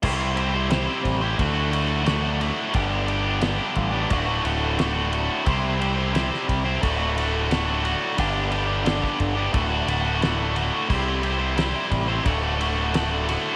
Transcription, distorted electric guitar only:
X:1
M:4/4
L:1/16
Q:1/4=88
K:Dmix
V:1 name="Distorted electric guitar"
[C,G,CEGc]2 [CEGc] [CEGc] [C,G,CEGc] [CEGc]2 [CEGc] [D,,A,,D,A,F] [D,A,F] [A,,D,A,F]2 [D,,A,,D,A,F] [D,A,F] [A,,D,A,F]2 | [G,,D,G,B,DG]2 [G,B,DG] [G,B,DG] [G,,D,G,B,DG] [G,B,DG]2 [G,B,DG] [D,,A,,D,A,F] [D,A,F] [A,,D,A,F]2 [D,,A,,D,A,F] [D,A,F] [A,,D,A,F]2 | [C,G,CEGc]2 [CEGc] [CEGc] [C,G,CEGc] [CEGc]2 [CEGc] [D,,A,,D,A,F] [D,A,F] [A,,D,A,F]2 [D,,A,,D,A,F] [D,A,F] [A,,D,A,F]2 | [G,,D,G,B,DG]2 [G,B,DG] [G,B,DG] [G,,D,G,B,DG] [G,B,DG]2 [G,B,DG] [D,,A,,D,A,F] [D,A,F] [A,,D,A,F]2 [D,,A,,D,A,F] [D,A,F] [A,,D,A,F]2 |
[C,G,CEGc]2 [CEGc] [CEGc] [C,G,CEGc] [CEGc]2 [CEGc] [D,,A,,D,A,F] [D,A,F] [A,,D,A,F]2 [D,,A,,D,A,F] [D,A,F] [A,,D,A,F]2 |]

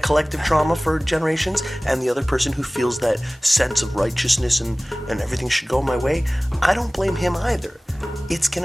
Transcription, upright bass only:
X:1
M:4/4
L:1/16
Q:"Swing 16ths" 1/4=111
K:C#phr
V:1 name="Upright bass" clef=bass
C,,3 G,,,4 C,, z2 G,,,3 C,, z2 | B,,,3 F,,,4 B,,, z2 B,,,3 B,,,3 | B,,,3 F,,,4 B,,, z2 B,,,3 B,,,3 | C,,3 G,,,4 C,, z2 C,,3 C,,3 |]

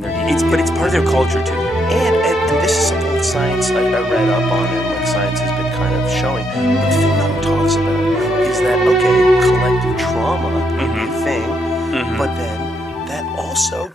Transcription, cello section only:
X:1
M:4/4
L:1/16
Q:1/4=73
K:Em
V:1 name="Cello section"
E4 G3 B A6 G2 | F4 E4 ^D6 z2 | B, C E D E4 F8 | E12 z4 |]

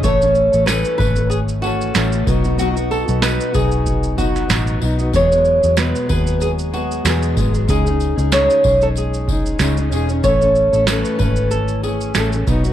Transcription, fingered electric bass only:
X:1
M:4/4
L:1/16
Q:"Swing 16ths" 1/4=94
K:Alyd
V:1 name="Fingered electric bass" clef=bass
A,,,3 A,,,2 z G,,,6 A,,,2 B,,,2- | B,,,3 B,,,2 z B,,,6 A,,,2 B,,,2 | E,,3 E,,2 z D,,6 E,,2 G,,,2 | C,,3 C,,2 z B,,,6 C,,2 E,,,2 |
A,,,3 A,,,2 z G,,,6 A,,,2 B,,,2 |]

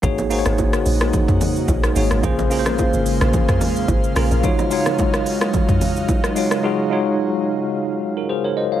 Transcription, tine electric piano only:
X:1
M:4/4
L:1/16
Q:"Swing 16ths" 1/4=109
K:Ebdor
V:1 name="Tine electric piano"
[B,EGAd]2 [B,EGAcd]6 z6 [B,EGAd]2 | [B,DFAc]2 [B,DFABc]6 z6 [B,DFAB]2 | [A,EFGd]2 [A,EFGd]6 z6 [A,EFGd]2 | [A,EFGA]2 [A,EFGd]6 z3 [GB] [Ac] [Bd] [ce] [df] |]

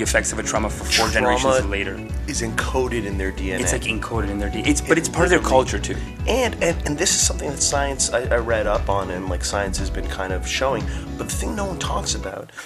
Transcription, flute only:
X:1
M:4/4
L:1/16
Q:"Swing 16ths" 1/4=117
K:Bdor
V:1 name="Flute"
c12- c2 z2 | d2 c4 B2 A2 B2 d4 | f6 z8 z2 | z4 d2 f2 e8 |
d12 e2 f2- | f2 e3/2 d/2 c2 d2 c2 A2 B2 B2 |]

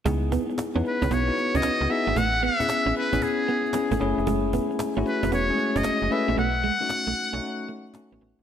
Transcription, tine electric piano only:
X:1
M:4/4
L:1/16
Q:"Swing 16ths" 1/4=114
K:C#m
V:1 name="Tine electric piano"
[B,DEG]3 z2 [B,DEB]3 z [B,DEF]3 z2 [B,DEG]2 | z3 [B,CEG]3 z [B,CEG]3 z2 [B,CEG]2 [A,CEG]2- | [A,CEG]4 z [A,CEF]3 z [G,A,CEG]3 z2 [A,CEB]2 | z3 [A,CDF]3 z [A,CDF]3 z2 [A,CDF]3 z |]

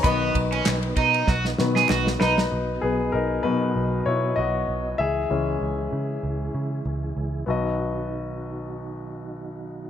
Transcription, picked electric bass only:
X:1
M:4/4
L:1/8
Q:"Swing 16ths" 1/4=97
K:B
V:1 name="Picked electric bass" clef=bass
B,,, B,,, B,,, B,, B,,, B,, B,,, B,,, | B,,, B,,, B,,, B,, B,,, B,, B,,, B,,, | C,, C,, C,, C, C,, C, C,, C,, | B,,,8 |]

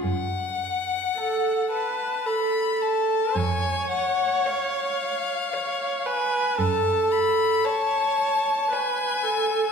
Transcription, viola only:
X:1
M:3/4
L:1/8
Q:1/4=56
K:F#m
V:1 name="Viola"
z2 A B A2 | c4 c B | A2 c2 B A |]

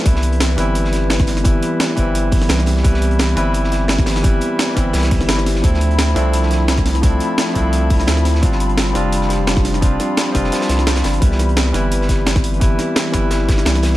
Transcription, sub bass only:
X:1
M:4/4
L:1/16
Q:"Swing 16ths" 1/4=172
K:Gmix
V:1 name="Sub bass" clef=bass
C,,6 G,,,8- G,,,2- | G,,,2 z4 G,,,6 C,,4- | C,,6 G,,,8- G,,,2- | G,,,2 z4 G,,,2 C,,3 G,,, G,,,4 |
D,,6 C,,8- C,,2- | C,,2 z4 C,,6 D,,4 | G,,,6 F,,,8- F,,,2- | F,,,2 z4 F,,,2 z2 C,,4 G,,,2 |
C,,6 G,,,8- G,,,2- | G,,,2 z4 G,,,6 C,,4 |]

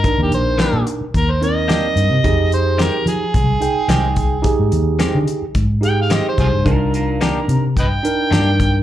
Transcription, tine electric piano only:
X:1
M:4/4
L:1/8
Q:"Swing 16ths" 1/4=109
K:Cm
V:1 name="Tine electric piano"
[DEB]4 z [CEB]3 | [EGA]4 z [EAg]3 | [EGA]4 z [EGA]3 | [DEB]4 z [DEB]3 |]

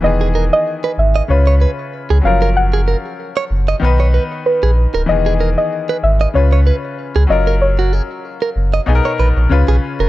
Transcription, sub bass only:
X:1
M:4/4
L:1/16
Q:"Swing 16ths" 1/4=95
K:F#
V:1 name="Sub bass" clef=bass
=E,,,4 z2 G,,,2 C,,3 z2 C,, F,,,2- | F,,,4 z2 F,,,2 B,,,3 z2 A,,,2 C,,, | =E,,,4 z2 G,,,2 C,,3 z2 C,, F,,,2- | F,,,4 z2 F,,,2 B,,, z A,,, A,,, C,, B,,, z E,,, |]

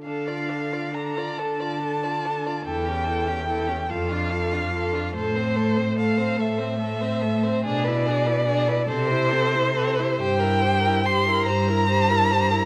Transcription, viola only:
X:1
M:6/8
L:1/16
Q:3/8=48
K:Dm
V:1 name="Viola"
D F D F D F D F D F D F | E ^C E C E C F D F D F D | A, C A, C A, C A, C A, C A, C | D E D E D E C E C E C E |
[K:Cmix] G E G E G E G E G E G E |]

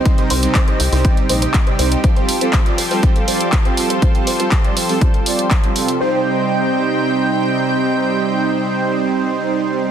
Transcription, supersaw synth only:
X:1
M:4/4
L:1/16
Q:1/4=121
K:Cdor
V:1 name="Supersaw synth"
[C,G,CEc] [C,G,CEB] z [C,G,CEc]2 [C,G,CEe] z [C,G,CEc] [C,G,CEd] [C,G,CEc] [C,G,CEe]2 z [C,G,CEd] [G,CEc]2 | [G,CFA] [G,CFG] z [G,CFA]2 [G,CFd] z [G,CFA] [G,CFc] [G,CFA] [G,CFd]2 z [G,CFc] [G,CFA]2 | [G,CFA] [G,CFG] z [G,CFA]2 [G,CFd] z [G,CFA] [G,CFc] [G,CFA] [G,CFd]2 z [G,CFc] [C,G,CFA]2 | [G,CEc]16- |
[G,CEc]16 |]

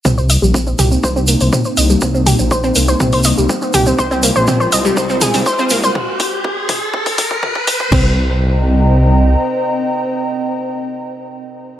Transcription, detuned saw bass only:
X:1
M:4/4
L:1/16
Q:1/4=122
K:Cm
V:1 name="Detuned saw bass" clef=bass
C,,3 B,,,3 C,, z C,,3 C,, z2 C,, z | C,,3 B,,,3 C,, z C,,3 C,, z2 C,, z | C,,3 B,,,3 C,, z C,,3 C,, z2 C,, z | z16 |
C,,12 z4 | z16 |]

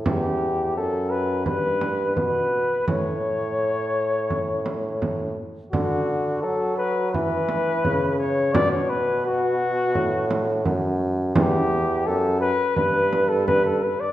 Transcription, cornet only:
X:1
M:4/4
L:1/16
Q:1/4=85
K:D
V:1 name="Cornet"
G4 A2 B2 B4 B4 | c12- c2 z2 | F4 A2 B2 B6 c2 | d c B2 F8- F2 z2 |
G4 A2 B2 B3 A B A B d |]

